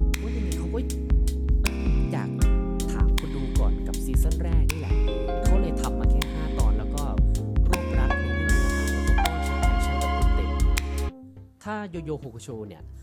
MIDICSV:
0, 0, Header, 1, 6, 480
1, 0, Start_track
1, 0, Tempo, 759494
1, 1528, Time_signature, 4, 2, 24, 8
1, 7011, End_track
2, 0, Start_track
2, 0, Title_t, "Grand piano"
2, 0, Program_c, 0, 0
2, 4885, Note_on_c, 0, 72, 80
2, 5120, Note_on_c, 0, 73, 103
2, 5133, Note_off_c, 0, 72, 0
2, 5801, Note_on_c, 0, 79, 79
2, 5824, Note_off_c, 0, 73, 0
2, 5840, Note_on_c, 0, 77, 103
2, 5844, Note_off_c, 0, 79, 0
2, 6072, Note_off_c, 0, 77, 0
2, 6082, Note_on_c, 0, 77, 92
2, 6539, Note_off_c, 0, 77, 0
2, 7011, End_track
3, 0, Start_track
3, 0, Title_t, "String section"
3, 0, Program_c, 1, 48
3, 5367, Note_on_c, 1, 73, 64
3, 5368, Note_on_c, 1, 68, 70
3, 5368, Note_on_c, 1, 77, 65
3, 5368, Note_on_c, 1, 84, 77
3, 7011, Note_off_c, 1, 68, 0
3, 7011, Note_off_c, 1, 73, 0
3, 7011, Note_off_c, 1, 77, 0
3, 7011, Note_off_c, 1, 84, 0
3, 7011, End_track
4, 0, Start_track
4, 0, Title_t, "Tine electric piano"
4, 0, Program_c, 2, 4
4, 0, Control_c, 2, 64, 127
4, 0, Note_on_c, 2, 52, 69
4, 0, Note_on_c, 2, 58, 66
4, 0, Note_on_c, 2, 60, 66
4, 0, Note_on_c, 2, 63, 67
4, 0, Note_on_c, 2, 68, 78
4, 1013, Note_off_c, 2, 52, 0
4, 1017, Note_off_c, 2, 58, 0
4, 1022, Note_off_c, 2, 60, 0
4, 1026, Note_off_c, 2, 63, 0
4, 1031, Note_off_c, 2, 68, 0
4, 1038, Note_on_c, 2, 55, 73
4, 1043, Note_on_c, 2, 58, 65
4, 1048, Note_on_c, 2, 60, 65
4, 1052, Note_on_c, 2, 64, 65
4, 1055, Control_c, 2, 64, 0
4, 1057, Note_on_c, 2, 67, 79
4, 1173, Control_c, 2, 64, 127
4, 1510, Note_on_c, 2, 53, 68
4, 1518, Note_on_c, 2, 56, 65
4, 1519, Note_off_c, 2, 60, 0
4, 1523, Note_off_c, 2, 55, 0
4, 1525, Note_off_c, 2, 58, 0
4, 1527, Note_on_c, 2, 60, 59
4, 1530, Note_off_c, 2, 64, 0
4, 1532, Note_off_c, 2, 67, 0
4, 1534, Control_c, 2, 64, 0
4, 1537, Note_on_c, 2, 63, 65
4, 1546, Note_on_c, 2, 67, 78
4, 1635, Control_c, 2, 64, 127
4, 2708, Note_off_c, 2, 63, 0
4, 2713, Note_off_c, 2, 67, 0
4, 3099, Note_on_c, 2, 68, 60
4, 3102, Note_on_c, 2, 63, 52
4, 3203, Note_off_c, 2, 68, 0
4, 3204, Note_off_c, 2, 63, 0
4, 3209, Note_on_c, 2, 72, 70
4, 3212, Note_on_c, 2, 67, 59
4, 3331, Note_off_c, 2, 72, 0
4, 3333, Note_off_c, 2, 67, 0
4, 3339, Note_on_c, 2, 77, 66
4, 3342, Note_on_c, 2, 72, 53
4, 3413, Note_off_c, 2, 53, 0
4, 3417, Note_off_c, 2, 56, 0
4, 3422, Note_off_c, 2, 60, 0
4, 3431, Note_on_c, 2, 56, 69
4, 3441, Note_on_c, 2, 58, 65
4, 3451, Note_on_c, 2, 60, 62
4, 3457, Control_c, 2, 64, 0
4, 3459, Note_on_c, 2, 63, 63
4, 3468, Note_on_c, 2, 66, 61
4, 3502, Note_off_c, 2, 66, 0
4, 3509, Note_on_c, 2, 67, 74
4, 3566, Note_off_c, 2, 77, 0
4, 3568, Note_off_c, 2, 72, 0
4, 3568, Control_c, 2, 64, 127
4, 4854, Note_off_c, 2, 56, 0
4, 4859, Note_off_c, 2, 58, 0
4, 4864, Note_off_c, 2, 60, 0
4, 4868, Note_off_c, 2, 63, 0
4, 4880, Note_on_c, 2, 56, 72
4, 4884, Note_on_c, 2, 58, 64
4, 4888, Note_on_c, 2, 61, 61
4, 4893, Note_off_c, 2, 67, 0
4, 4894, Note_on_c, 2, 63, 61
4, 4895, Control_c, 2, 64, 0
4, 4898, Note_on_c, 2, 65, 76
4, 5013, Control_c, 2, 64, 127
4, 5342, Note_off_c, 2, 56, 0
4, 5349, Note_on_c, 2, 56, 60
4, 5361, Note_off_c, 2, 61, 0
4, 5366, Note_off_c, 2, 58, 0
4, 5369, Note_on_c, 2, 61, 55
4, 5371, Note_off_c, 2, 63, 0
4, 5373, Note_off_c, 2, 65, 0
4, 5377, Control_c, 2, 64, 0
4, 5378, Note_on_c, 2, 63, 55
4, 5386, Note_on_c, 2, 65, 70
4, 5480, Control_c, 2, 64, 127
4, 7011, Note_off_c, 2, 56, 0
4, 7011, Note_off_c, 2, 61, 0
4, 7011, Note_off_c, 2, 63, 0
4, 7011, Note_off_c, 2, 65, 0
4, 7011, End_track
5, 0, Start_track
5, 0, Title_t, "808-style bass"
5, 0, Program_c, 3, 38
5, 0, Note_on_c, 3, 36, 102
5, 671, Note_off_c, 3, 36, 0
5, 696, Note_on_c, 3, 36, 104
5, 927, Note_off_c, 3, 36, 0
5, 940, Note_on_c, 3, 36, 96
5, 1169, Note_off_c, 3, 36, 0
5, 1177, Note_on_c, 3, 48, 95
5, 1514, Note_off_c, 3, 48, 0
5, 1528, Note_on_c, 3, 29, 107
5, 1882, Note_off_c, 3, 29, 0
5, 1896, Note_on_c, 3, 29, 98
5, 2233, Note_off_c, 3, 29, 0
5, 2246, Note_on_c, 3, 29, 94
5, 2601, Note_off_c, 3, 29, 0
5, 2617, Note_on_c, 3, 36, 100
5, 2847, Note_off_c, 3, 36, 0
5, 2860, Note_on_c, 3, 41, 99
5, 3089, Note_off_c, 3, 41, 0
5, 3097, Note_on_c, 3, 29, 97
5, 3433, Note_off_c, 3, 29, 0
5, 3448, Note_on_c, 3, 32, 107
5, 3803, Note_off_c, 3, 32, 0
5, 3817, Note_on_c, 3, 32, 105
5, 4153, Note_off_c, 3, 32, 0
5, 4167, Note_on_c, 3, 32, 95
5, 4522, Note_off_c, 3, 32, 0
5, 4537, Note_on_c, 3, 44, 104
5, 4767, Note_off_c, 3, 44, 0
5, 4780, Note_on_c, 3, 39, 97
5, 5009, Note_off_c, 3, 39, 0
5, 5018, Note_on_c, 3, 39, 99
5, 5354, Note_off_c, 3, 39, 0
5, 5368, Note_on_c, 3, 37, 109
5, 5722, Note_off_c, 3, 37, 0
5, 5736, Note_on_c, 3, 37, 106
5, 6073, Note_off_c, 3, 37, 0
5, 6086, Note_on_c, 3, 37, 97
5, 6441, Note_off_c, 3, 37, 0
5, 6456, Note_on_c, 3, 37, 103
5, 6687, Note_off_c, 3, 37, 0
5, 6699, Note_on_c, 3, 37, 99
5, 7011, Note_off_c, 3, 37, 0
5, 7011, End_track
6, 0, Start_track
6, 0, Title_t, "Drums"
6, 87, Note_on_c, 9, 42, 65
6, 90, Note_on_c, 9, 26, 107
6, 151, Note_off_c, 9, 42, 0
6, 153, Note_off_c, 9, 26, 0
6, 328, Note_on_c, 9, 42, 67
6, 391, Note_off_c, 9, 42, 0
6, 569, Note_on_c, 9, 42, 68
6, 632, Note_off_c, 9, 42, 0
6, 696, Note_on_c, 9, 36, 93
6, 760, Note_off_c, 9, 36, 0
6, 806, Note_on_c, 9, 42, 52
6, 869, Note_off_c, 9, 42, 0
6, 940, Note_on_c, 9, 36, 84
6, 1003, Note_off_c, 9, 36, 0
6, 1046, Note_on_c, 9, 42, 60
6, 1052, Note_on_c, 9, 26, 120
6, 1109, Note_off_c, 9, 42, 0
6, 1115, Note_off_c, 9, 26, 0
6, 1177, Note_on_c, 9, 36, 92
6, 1240, Note_off_c, 9, 36, 0
6, 1527, Note_on_c, 9, 36, 110
6, 1527, Note_on_c, 9, 42, 68
6, 1590, Note_off_c, 9, 42, 0
6, 1591, Note_off_c, 9, 36, 0
6, 1769, Note_on_c, 9, 42, 65
6, 1832, Note_off_c, 9, 42, 0
6, 1896, Note_on_c, 9, 36, 93
6, 1960, Note_off_c, 9, 36, 0
6, 2009, Note_on_c, 9, 42, 66
6, 2011, Note_on_c, 9, 26, 106
6, 2072, Note_off_c, 9, 42, 0
6, 2074, Note_off_c, 9, 26, 0
6, 2246, Note_on_c, 9, 36, 88
6, 2248, Note_on_c, 9, 42, 65
6, 2309, Note_off_c, 9, 36, 0
6, 2311, Note_off_c, 9, 42, 0
6, 2489, Note_on_c, 9, 42, 66
6, 2553, Note_off_c, 9, 42, 0
6, 2617, Note_on_c, 9, 36, 94
6, 2680, Note_off_c, 9, 36, 0
6, 2727, Note_on_c, 9, 42, 50
6, 2790, Note_off_c, 9, 42, 0
6, 2860, Note_on_c, 9, 36, 87
6, 2923, Note_off_c, 9, 36, 0
6, 2966, Note_on_c, 9, 42, 59
6, 2972, Note_on_c, 9, 26, 119
6, 3029, Note_off_c, 9, 42, 0
6, 3035, Note_off_c, 9, 26, 0
6, 3097, Note_on_c, 9, 36, 87
6, 3161, Note_off_c, 9, 36, 0
6, 3447, Note_on_c, 9, 42, 63
6, 3448, Note_on_c, 9, 36, 108
6, 3511, Note_off_c, 9, 36, 0
6, 3511, Note_off_c, 9, 42, 0
6, 3690, Note_on_c, 9, 42, 68
6, 3753, Note_off_c, 9, 42, 0
6, 3817, Note_on_c, 9, 36, 95
6, 3880, Note_off_c, 9, 36, 0
6, 3929, Note_on_c, 9, 42, 64
6, 3931, Note_on_c, 9, 26, 108
6, 3992, Note_off_c, 9, 42, 0
6, 3994, Note_off_c, 9, 26, 0
6, 4166, Note_on_c, 9, 36, 94
6, 4168, Note_on_c, 9, 42, 67
6, 4229, Note_off_c, 9, 36, 0
6, 4232, Note_off_c, 9, 42, 0
6, 4409, Note_on_c, 9, 42, 64
6, 4473, Note_off_c, 9, 42, 0
6, 4537, Note_on_c, 9, 36, 96
6, 4600, Note_off_c, 9, 36, 0
6, 4646, Note_on_c, 9, 42, 51
6, 4709, Note_off_c, 9, 42, 0
6, 4780, Note_on_c, 9, 36, 86
6, 4843, Note_off_c, 9, 36, 0
6, 4886, Note_on_c, 9, 42, 58
6, 4892, Note_on_c, 9, 26, 120
6, 4949, Note_off_c, 9, 42, 0
6, 4955, Note_off_c, 9, 26, 0
6, 5018, Note_on_c, 9, 36, 90
6, 5081, Note_off_c, 9, 36, 0
6, 5367, Note_on_c, 9, 42, 62
6, 5368, Note_on_c, 9, 36, 106
6, 5368, Note_on_c, 9, 49, 89
6, 5430, Note_off_c, 9, 42, 0
6, 5431, Note_off_c, 9, 36, 0
6, 5431, Note_off_c, 9, 49, 0
6, 5496, Note_on_c, 9, 42, 54
6, 5559, Note_off_c, 9, 42, 0
6, 5609, Note_on_c, 9, 42, 70
6, 5672, Note_off_c, 9, 42, 0
6, 5735, Note_on_c, 9, 42, 53
6, 5736, Note_on_c, 9, 36, 91
6, 5798, Note_off_c, 9, 42, 0
6, 5800, Note_off_c, 9, 36, 0
6, 5849, Note_on_c, 9, 42, 68
6, 5851, Note_on_c, 9, 26, 105
6, 5912, Note_off_c, 9, 42, 0
6, 5914, Note_off_c, 9, 26, 0
6, 5979, Note_on_c, 9, 42, 36
6, 6042, Note_off_c, 9, 42, 0
6, 6086, Note_on_c, 9, 36, 91
6, 6088, Note_on_c, 9, 42, 65
6, 6149, Note_off_c, 9, 36, 0
6, 6151, Note_off_c, 9, 42, 0
6, 6216, Note_on_c, 9, 42, 45
6, 6280, Note_off_c, 9, 42, 0
6, 6329, Note_on_c, 9, 42, 62
6, 6392, Note_off_c, 9, 42, 0
6, 6457, Note_on_c, 9, 36, 94
6, 6458, Note_on_c, 9, 42, 46
6, 6520, Note_off_c, 9, 36, 0
6, 6522, Note_off_c, 9, 42, 0
6, 6699, Note_on_c, 9, 36, 83
6, 6699, Note_on_c, 9, 42, 54
6, 6762, Note_off_c, 9, 42, 0
6, 6763, Note_off_c, 9, 36, 0
6, 6806, Note_on_c, 9, 42, 59
6, 6812, Note_on_c, 9, 26, 125
6, 6869, Note_off_c, 9, 42, 0
6, 6875, Note_off_c, 9, 26, 0
6, 6939, Note_on_c, 9, 42, 42
6, 7002, Note_off_c, 9, 42, 0
6, 7011, End_track
0, 0, End_of_file